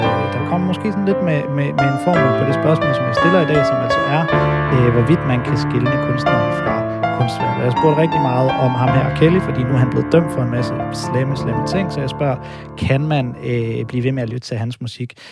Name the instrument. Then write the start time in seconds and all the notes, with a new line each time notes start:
grand piano
0.02 G2 C5 D5 G5
0.40 D3
1.11 C4
1.78 D4 F5
2.13 A2 G4 C#5 E5
2.50 E3
2.81 D5
3.17 C#5
3.22 C#4
3.54 E5
3.90 C#5
3.97 E4
4.28 F4 A4 D5
4.33 D2
4.68 A2
5.47 D3
5.86 D5
6.26 F3 D5 F5
6.66 A2 C#5 E5
7.02 E3 F5
7.21 G5
7.40 G3 A5
7.76 C#4 A#5
8.12 E3 A5
8.49 C#4 G5
8.87 D2 C5 F5
9.27 A2
9.70 D3
10.12 F3
10.57 A2 D5
10.80 F5
11.04 F3 A5
11.30 D2
11.38 A2
11.47 A3
11.53 D4 A5
11.63 C5
11.72 F5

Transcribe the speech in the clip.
øh, der kom måske sådan lidt med, med, med en formel på det spørgsmål, som jeg stiller i dag, som altså er, øh, hvorvidt man kan skille kunstneren fra kunstværker. Jeg spurgte rigtig meget om ham her, Kelly, fordi nu er han blevet dømt for en masse slemme, slemme ting, så jeg spørger, kan man øh, blive ved med at lytte til hans musik